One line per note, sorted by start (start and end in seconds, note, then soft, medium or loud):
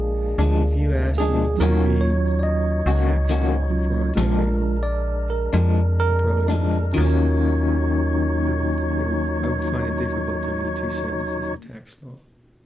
0.00 0.35 A#1 medium
0.00 1.55 G#3 soft
0.00 1.56 G#3 medium
0.00 1.56 A#3 medium
0.00 1.55 D4 soft
0.00 1.56 D4 medium
0.00 1.56 F4 medium
0.00 0.74 G#4 medium
0.38 1.57 D2 medium
0.38 0.64 F3 soft
0.38 0.64 G#3 soft
0.38 0.63 D4 medium
1.18 1.45 G#3 soft
1.18 1.44 D4 medium
1.18 1.58 G#4 medium
1.23 1.46 F3 soft
1.57 2.82 D#2 medium
1.57 2.80 F#3 medium
1.57 2.81 C#4 soft
1.57 2.81 F4 soft
1.57 2.00 A#4 medium
1.61 1.85 D#3 medium
1.61 4.14 F#3 medium
1.61 1.86 A#3 medium
1.61 1.86 C#4 medium
1.61 4.14 D#4 medium
1.61 1.86 F#4 medium
1.61 4.14 C#5 medium
2.01 2.42 C#5 medium
2.39 2.44 D5 medium
2.39 4.34 D#5 medium
2.86 4.12 C#2 loud
2.86 3.13 A#3 soft
2.86 3.13 C#4 medium
2.86 3.12 F#4 medium
3.29 3.55 D#3 medium
3.29 3.55 A#3 medium
3.29 3.56 C#4 medium
3.29 3.56 F#4 medium
3.69 4.11 F#3 soft
3.69 4.11 C#4 soft
3.69 4.11 F4 soft
4.15 5.49 A#1 medium
4.15 4.43 A#2 medium
4.15 4.43 F3 medium
4.15 4.75 G#3 soft
4.15 6.94 G#3 medium
4.15 4.44 G#3 medium
4.15 4.75 D4 soft
4.15 6.94 D4 medium
4.15 4.44 D4 medium
4.15 4.75 F4 medium
4.15 6.94 A#4 medium
4.39 4.82 A#4 medium
4.83 5.27 D5 medium
5.30 5.98 A#4 medium
5.53 6.93 F2 medium
5.53 5.82 F3 soft
5.53 5.81 G#3 soft
5.53 5.81 D4 soft
6.00 6.46 A#4 medium
6.48 6.79 F3 soft
6.48 6.78 G#3 soft
6.48 6.77 D4 soft
6.93 11.56 D#3 medium
6.93 11.54 F#3 medium
6.93 11.51 C#4 medium
6.93 11.52 F4 medium
6.93 11.53 F#4 medium
6.93 11.54 A#4 medium
6.93 11.54 C#5 medium
6.98 11.55 D#2 medium
6.98 11.62 A#3 medium
6.98 11.56 D#4 medium
7.05 11.66 C#4 medium